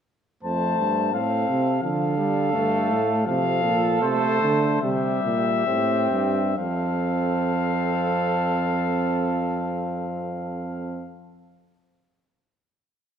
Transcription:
0, 0, Header, 1, 5, 480
1, 0, Start_track
1, 0, Key_signature, -1, "major"
1, 0, Tempo, 698487
1, 302, Time_signature, 4, 2, 24, 8
1, 1746, Tempo, 744417
1, 2706, Tempo, 790514
1, 3186, Tempo, 847458
1, 3666, Tempo, 910470
1, 4146, Tempo, 937500
1, 7528, End_track
2, 0, Start_track
2, 0, Title_t, "Trumpet"
2, 0, Program_c, 0, 56
2, 306, Note_on_c, 0, 81, 58
2, 753, Note_off_c, 0, 81, 0
2, 781, Note_on_c, 0, 77, 63
2, 1250, Note_off_c, 0, 77, 0
2, 1254, Note_on_c, 0, 77, 68
2, 2197, Note_off_c, 0, 77, 0
2, 2215, Note_on_c, 0, 77, 72
2, 2694, Note_off_c, 0, 77, 0
2, 2703, Note_on_c, 0, 72, 70
2, 3175, Note_off_c, 0, 72, 0
2, 3180, Note_on_c, 0, 76, 69
2, 4125, Note_off_c, 0, 76, 0
2, 4145, Note_on_c, 0, 77, 68
2, 6445, Note_off_c, 0, 77, 0
2, 7528, End_track
3, 0, Start_track
3, 0, Title_t, "Flugelhorn"
3, 0, Program_c, 1, 56
3, 301, Note_on_c, 1, 72, 68
3, 751, Note_off_c, 1, 72, 0
3, 774, Note_on_c, 1, 69, 63
3, 1247, Note_off_c, 1, 69, 0
3, 1260, Note_on_c, 1, 69, 80
3, 2200, Note_off_c, 1, 69, 0
3, 2220, Note_on_c, 1, 69, 86
3, 3168, Note_off_c, 1, 69, 0
3, 3187, Note_on_c, 1, 67, 67
3, 3657, Note_off_c, 1, 67, 0
3, 3667, Note_on_c, 1, 67, 69
3, 4058, Note_off_c, 1, 67, 0
3, 4147, Note_on_c, 1, 69, 74
3, 6446, Note_off_c, 1, 69, 0
3, 7528, End_track
4, 0, Start_track
4, 0, Title_t, "Trombone"
4, 0, Program_c, 2, 57
4, 297, Note_on_c, 2, 57, 60
4, 771, Note_on_c, 2, 60, 61
4, 782, Note_off_c, 2, 57, 0
4, 1246, Note_off_c, 2, 60, 0
4, 1250, Note_on_c, 2, 53, 57
4, 1491, Note_off_c, 2, 53, 0
4, 1495, Note_on_c, 2, 55, 67
4, 1736, Note_off_c, 2, 55, 0
4, 1740, Note_on_c, 2, 57, 70
4, 2214, Note_on_c, 2, 53, 67
4, 2224, Note_off_c, 2, 57, 0
4, 2697, Note_off_c, 2, 53, 0
4, 2701, Note_on_c, 2, 57, 75
4, 3174, Note_off_c, 2, 57, 0
4, 3187, Note_on_c, 2, 55, 61
4, 3657, Note_off_c, 2, 55, 0
4, 3668, Note_on_c, 2, 60, 63
4, 4137, Note_off_c, 2, 60, 0
4, 4145, Note_on_c, 2, 60, 58
4, 6445, Note_off_c, 2, 60, 0
4, 7528, End_track
5, 0, Start_track
5, 0, Title_t, "Euphonium"
5, 0, Program_c, 3, 58
5, 303, Note_on_c, 3, 41, 61
5, 523, Note_off_c, 3, 41, 0
5, 537, Note_on_c, 3, 43, 58
5, 780, Note_on_c, 3, 45, 62
5, 790, Note_off_c, 3, 43, 0
5, 1019, Note_off_c, 3, 45, 0
5, 1023, Note_on_c, 3, 48, 65
5, 1256, Note_off_c, 3, 48, 0
5, 1261, Note_on_c, 3, 50, 67
5, 1750, Note_on_c, 3, 43, 67
5, 1759, Note_off_c, 3, 50, 0
5, 1982, Note_on_c, 3, 45, 74
5, 1992, Note_off_c, 3, 43, 0
5, 2213, Note_off_c, 3, 45, 0
5, 2217, Note_on_c, 3, 48, 70
5, 2459, Note_on_c, 3, 46, 61
5, 2469, Note_off_c, 3, 48, 0
5, 2703, Note_on_c, 3, 48, 69
5, 2712, Note_off_c, 3, 46, 0
5, 2936, Note_off_c, 3, 48, 0
5, 2939, Note_on_c, 3, 50, 69
5, 3179, Note_off_c, 3, 50, 0
5, 3188, Note_on_c, 3, 48, 66
5, 3418, Note_off_c, 3, 48, 0
5, 3423, Note_on_c, 3, 46, 65
5, 3662, Note_off_c, 3, 46, 0
5, 3666, Note_on_c, 3, 45, 59
5, 3898, Note_off_c, 3, 45, 0
5, 3901, Note_on_c, 3, 43, 68
5, 4140, Note_off_c, 3, 43, 0
5, 4146, Note_on_c, 3, 41, 57
5, 6446, Note_off_c, 3, 41, 0
5, 7528, End_track
0, 0, End_of_file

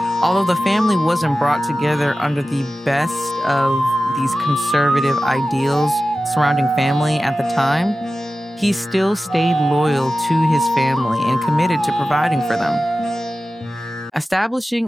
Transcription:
0, 0, Header, 1, 3, 480
1, 0, Start_track
1, 0, Tempo, 500000
1, 13535, End_track
2, 0, Start_track
2, 0, Title_t, "Bansuri"
2, 0, Program_c, 0, 73
2, 0, Note_on_c, 0, 82, 71
2, 231, Note_on_c, 0, 84, 85
2, 246, Note_off_c, 0, 82, 0
2, 762, Note_on_c, 0, 86, 87
2, 777, Note_off_c, 0, 84, 0
2, 879, Note_on_c, 0, 84, 80
2, 893, Note_off_c, 0, 86, 0
2, 1208, Note_on_c, 0, 80, 71
2, 1222, Note_off_c, 0, 84, 0
2, 1496, Note_off_c, 0, 80, 0
2, 1496, Note_on_c, 0, 82, 71
2, 2174, Note_off_c, 0, 82, 0
2, 2872, Note_on_c, 0, 84, 95
2, 4189, Note_on_c, 0, 86, 84
2, 4203, Note_off_c, 0, 84, 0
2, 4460, Note_off_c, 0, 86, 0
2, 4460, Note_on_c, 0, 86, 82
2, 4575, Note_off_c, 0, 86, 0
2, 4575, Note_on_c, 0, 87, 82
2, 4880, Note_on_c, 0, 86, 83
2, 4894, Note_off_c, 0, 87, 0
2, 5028, Note_on_c, 0, 84, 81
2, 5042, Note_off_c, 0, 86, 0
2, 5148, Note_on_c, 0, 82, 79
2, 5162, Note_off_c, 0, 84, 0
2, 5260, Note_on_c, 0, 80, 72
2, 5274, Note_off_c, 0, 82, 0
2, 5376, Note_on_c, 0, 82, 72
2, 5390, Note_off_c, 0, 80, 0
2, 5498, Note_on_c, 0, 80, 79
2, 5512, Note_off_c, 0, 82, 0
2, 5906, Note_on_c, 0, 78, 80
2, 5921, Note_off_c, 0, 80, 0
2, 6646, Note_off_c, 0, 78, 0
2, 6646, Note_on_c, 0, 78, 72
2, 6762, Note_off_c, 0, 78, 0
2, 6762, Note_on_c, 0, 77, 72
2, 8274, Note_off_c, 0, 77, 0
2, 8928, Note_on_c, 0, 78, 81
2, 9472, Note_on_c, 0, 80, 71
2, 9486, Note_off_c, 0, 78, 0
2, 9594, Note_on_c, 0, 82, 87
2, 9608, Note_off_c, 0, 80, 0
2, 10529, Note_on_c, 0, 86, 83
2, 10543, Note_off_c, 0, 82, 0
2, 10568, Note_on_c, 0, 84, 90
2, 10578, Note_off_c, 0, 86, 0
2, 10985, Note_on_c, 0, 82, 89
2, 10999, Note_off_c, 0, 84, 0
2, 11194, Note_on_c, 0, 80, 89
2, 11209, Note_off_c, 0, 82, 0
2, 11587, Note_off_c, 0, 80, 0
2, 11587, Note_on_c, 0, 80, 71
2, 11630, Note_on_c, 0, 78, 77
2, 11640, Note_off_c, 0, 80, 0
2, 11860, Note_off_c, 0, 78, 0
2, 11860, Note_on_c, 0, 78, 89
2, 11975, Note_off_c, 0, 78, 0
2, 11975, Note_on_c, 0, 77, 89
2, 13048, Note_off_c, 0, 77, 0
2, 13535, End_track
3, 0, Start_track
3, 0, Title_t, "Tanpura"
3, 0, Program_c, 1, 104
3, 0, Note_on_c, 1, 46, 60
3, 0, Note_on_c, 1, 53, 52
3, 0, Note_on_c, 1, 58, 56
3, 560, Note_off_c, 1, 58, 0
3, 560, Note_on_c, 1, 58, 51
3, 1155, Note_off_c, 1, 46, 0
3, 1159, Note_on_c, 1, 46, 52
3, 1745, Note_off_c, 1, 53, 0
3, 1749, Note_on_c, 1, 53, 53
3, 2337, Note_off_c, 1, 58, 0
3, 2337, Note_on_c, 1, 58, 56
3, 2932, Note_off_c, 1, 58, 0
3, 2932, Note_on_c, 1, 58, 60
3, 3531, Note_off_c, 1, 46, 0
3, 3535, Note_on_c, 1, 46, 51
3, 4106, Note_off_c, 1, 53, 0
3, 4110, Note_on_c, 1, 53, 55
3, 4718, Note_off_c, 1, 58, 0
3, 4718, Note_on_c, 1, 58, 55
3, 5317, Note_off_c, 1, 58, 0
3, 5317, Note_on_c, 1, 58, 52
3, 5911, Note_off_c, 1, 46, 0
3, 5915, Note_on_c, 1, 46, 55
3, 6503, Note_off_c, 1, 53, 0
3, 6507, Note_on_c, 1, 53, 53
3, 7091, Note_off_c, 1, 58, 0
3, 7091, Note_on_c, 1, 58, 60
3, 7687, Note_off_c, 1, 58, 0
3, 7687, Note_on_c, 1, 58, 53
3, 8276, Note_off_c, 1, 46, 0
3, 8280, Note_on_c, 1, 46, 54
3, 8874, Note_off_c, 1, 53, 0
3, 8878, Note_on_c, 1, 53, 54
3, 9477, Note_off_c, 1, 58, 0
3, 9477, Note_on_c, 1, 58, 59
3, 10075, Note_off_c, 1, 58, 0
3, 10075, Note_on_c, 1, 58, 57
3, 10664, Note_off_c, 1, 46, 0
3, 10668, Note_on_c, 1, 46, 60
3, 11255, Note_off_c, 1, 53, 0
3, 11259, Note_on_c, 1, 53, 54
3, 11863, Note_off_c, 1, 58, 0
3, 11863, Note_on_c, 1, 58, 62
3, 12467, Note_off_c, 1, 58, 0
3, 12467, Note_on_c, 1, 58, 63
3, 13055, Note_off_c, 1, 46, 0
3, 13059, Note_on_c, 1, 46, 63
3, 13535, Note_off_c, 1, 46, 0
3, 13535, Note_off_c, 1, 53, 0
3, 13535, Note_off_c, 1, 58, 0
3, 13535, End_track
0, 0, End_of_file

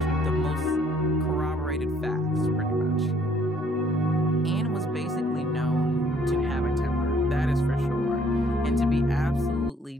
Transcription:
0, 0, Header, 1, 2, 480
1, 0, Start_track
1, 0, Tempo, 500000
1, 9308, End_track
2, 0, Start_track
2, 0, Title_t, "Analog synth pad"
2, 0, Program_c, 0, 89
2, 0, Note_on_c, 0, 39, 79
2, 0, Note_on_c, 0, 51, 76
2, 0, Note_on_c, 0, 66, 87
2, 56, Note_on_c, 0, 63, 74
2, 1878, Note_off_c, 0, 39, 0
2, 1878, Note_off_c, 0, 66, 0
2, 1879, Note_off_c, 0, 51, 0
2, 1896, Note_off_c, 0, 63, 0
2, 1913, Note_on_c, 0, 44, 74
2, 1913, Note_on_c, 0, 51, 71
2, 1913, Note_on_c, 0, 59, 70
2, 1913, Note_on_c, 0, 66, 85
2, 5593, Note_off_c, 0, 44, 0
2, 5593, Note_off_c, 0, 51, 0
2, 5593, Note_off_c, 0, 66, 0
2, 5631, Note_on_c, 0, 49, 71
2, 5632, Note_on_c, 0, 37, 72
2, 5632, Note_on_c, 0, 65, 83
2, 7450, Note_off_c, 0, 59, 0
2, 7489, Note_on_c, 0, 58, 72
2, 9308, Note_off_c, 0, 37, 0
2, 9308, Note_off_c, 0, 49, 0
2, 9308, Note_off_c, 0, 58, 0
2, 9308, Note_off_c, 0, 65, 0
2, 9308, End_track
0, 0, End_of_file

